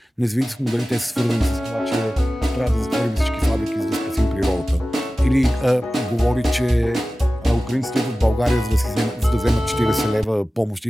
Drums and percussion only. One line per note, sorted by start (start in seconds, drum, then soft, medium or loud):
0.41 snare soft
0.66 snare medium
0.78 snare medium
0.91 snare medium
1.17 snare medium
1.29 snare medium
1.41 kick medium
1.41 snare loud
1.41 closed hi-hat medium
1.65 closed hi-hat medium
1.92 snare loud
1.92 closed hi-hat medium
2.16 kick medium
2.16 snare soft
2.16 closed hi-hat medium
2.42 kick medium
2.42 snare medium
2.42 closed hi-hat medium
2.67 kick medium
2.67 closed hi-hat medium
2.92 snare loud
2.92 closed hi-hat medium
3.16 kick medium
3.16 closed hi-hat medium
3.42 kick loud
3.42 snare loud
3.42 closed hi-hat medium
3.66 closed hi-hat medium
3.92 snare loud
3.92 closed hi-hat medium
4.17 kick medium
4.17 snare soft
4.17 closed hi-hat medium
4.43 kick medium
4.43 snare loud
4.43 closed hi-hat medium
4.68 kick medium
4.68 closed hi-hat medium
4.93 snare loud
4.93 closed hi-hat medium
5.18 kick medium
5.18 closed hi-hat medium
5.43 kick medium
5.43 snare medium
5.43 closed hi-hat medium
5.68 closed hi-hat medium
5.94 snare loud
5.94 closed hi-hat medium
6.19 kick medium
6.19 snare soft
6.19 closed hi-hat medium
6.44 kick medium
6.44 snare loud
6.44 closed hi-hat medium
6.69 kick medium
6.69 closed hi-hat medium
6.95 snare loud
6.95 closed hi-hat medium
7.20 kick medium
7.20 closed hi-hat medium
7.45 kick loud
7.45 snare loud
7.45 closed hi-hat medium
7.69 closed hi-hat medium
7.96 snare loud
7.96 closed hi-hat medium
8.20 kick medium
8.20 closed hi-hat medium
8.46 kick medium
8.46 snare medium
8.46 closed hi-hat medium
8.71 kick medium
8.71 closed hi-hat medium
8.97 snare loud
8.97 closed hi-hat medium
9.22 kick medium
9.22 closed hi-hat medium
9.47 kick loud
9.47 snare loud
9.47 closed hi-hat medium
9.47 tambourine loud
9.71 closed hi-hat medium
9.71 tambourine soft
9.98 snare loud
9.98 closed hi-hat medium
9.98 tambourine medium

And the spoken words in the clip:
независимо дали те са свързани с това, че трябва да затворим всички фабрики, за да спасим природата. Или а, говори, че а, украинците идват в България, за да, си вземат, за да вземат 40 лева помощи